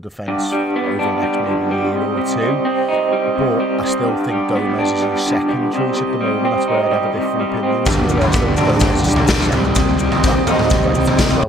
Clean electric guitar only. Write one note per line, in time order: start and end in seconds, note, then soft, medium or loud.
0.28 1.46 G2 medium
0.52 1.22 G3 medium
0.76 1.94 B3 medium
0.99 1.94 D4 medium
1.22 1.71 G3 medium
1.46 1.93 D3 medium
1.71 2.40 G3 medium
1.93 2.16 C3 medium
2.18 3.34 C3 medium
2.40 3.12 G3 medium
2.65 3.82 C4 medium
2.88 4.07 D#4 medium
3.13 3.60 G3 medium
3.35 4.07 C3 medium
3.60 4.31 G3 medium
3.84 4.07 C4 medium
4.08 5.26 G2 medium
4.31 5.02 G3 medium
4.55 5.74 B3 medium
4.79 5.74 D4 medium
5.02 5.48 G3 medium
5.26 5.73 D3 medium
5.49 6.20 G3 medium
5.73 5.95 C3 medium
5.96 7.14 C3 medium
6.21 6.91 G3 medium
6.45 7.62 C4 medium
6.68 7.87 D#4 medium
6.91 7.40 G3 medium
7.16 7.87 C3 medium
7.40 8.10 G3 medium
7.63 7.87 C4 medium
7.87 9.05 G2 medium
8.11 8.80 G3 medium
8.33 9.52 B3 medium
8.56 9.52 D4 medium
8.80 9.28 G3 medium
9.03 9.52 D3 medium
9.28 9.99 G3 medium
9.52 9.75 C3 medium
9.77 10.95 C3 medium
10.00 10.71 G3 medium
10.24 11.42 C4 medium
10.48 11.44 D#4 medium
10.72 11.17 G3 medium
10.96 11.44 C3 medium
11.17 11.44 G3 medium